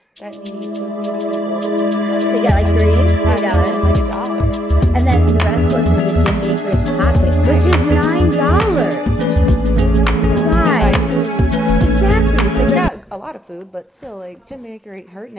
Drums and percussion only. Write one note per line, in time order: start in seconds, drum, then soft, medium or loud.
0.16 shaker soft
0.33 shaker soft
0.46 shaker medium
0.62 shaker soft
0.75 shaker soft
1.04 shaker medium
1.20 shaker soft
1.33 shaker soft
1.62 shaker medium
1.78 shaker soft
1.92 shaker soft
2.20 shaker medium
2.37 shaker soft
2.49 kick loud
2.49 shaker soft
2.66 shaker soft
2.79 shaker medium
2.95 shaker soft
3.08 shaker soft
3.37 shaker medium
3.53 shaker soft
3.67 shaker soft
3.95 kick loud
3.95 shaker medium
4.12 shaker soft
4.24 shaker soft
4.40 kick medium
4.53 shaker medium
4.69 shaker soft
4.82 kick loud
4.82 high conga medium
4.82 shaker soft
4.98 shaker soft
5.11 mid tom medium
5.11 shaker medium
5.27 high conga medium
5.27 shaker soft
5.41 clap medium
5.41 shaker soft
5.57 mid tom medium
5.70 high conga medium
5.70 shaker medium
5.85 low conga medium
5.85 shaker soft
5.98 shaker soft
6.15 high conga medium
6.27 kick medium
6.27 clap medium
6.27 shaker medium
6.44 shaker soft
6.57 shaker soft
6.73 kick medium
6.73 high conga medium
6.86 shaker medium
7.02 shaker soft
7.15 kick loud
7.15 high conga medium
7.15 shaker soft
7.32 shaker soft
7.44 mid tom medium
7.44 shaker medium
7.61 high conga medium
7.61 shaker soft
7.73 clap medium
7.73 shaker soft
8.03 high conga medium
8.03 shaker medium
8.19 low conga medium
8.19 shaker soft
8.32 shaker soft
8.48 high conga medium
8.61 kick loud
8.61 clap medium
8.61 shaker medium
8.77 shaker soft
8.91 shaker soft
9.06 kick medium
9.06 high conga medium
9.20 shaker medium
9.36 mid tom medium
9.36 shaker soft
9.48 kick loud
9.48 high conga medium
9.48 shaker soft
9.65 shaker soft
9.78 mid tom medium
9.78 shaker medium
9.93 high conga medium
9.93 shaker soft
10.07 clap medium
10.07 shaker soft
10.23 mid tom medium
10.36 high conga medium
10.36 shaker medium
10.52 low conga medium
10.52 shaker soft
10.65 shaker soft
10.82 high conga medium
10.94 kick loud
10.94 clap medium
10.94 shaker medium
11.11 shaker soft
11.24 shaker soft
11.39 kick loud
11.39 high conga medium
11.52 shaker medium
11.68 shaker soft
11.81 kick loud
11.81 high conga medium
11.81 shaker soft
11.97 shaker soft
12.10 mid tom medium
12.10 shaker medium
12.27 high conga medium
12.27 shaker soft
12.39 clap medium
12.39 shaker soft
12.56 shaker soft
12.68 high conga medium
12.68 shaker medium
12.84 low conga medium
12.84 shaker soft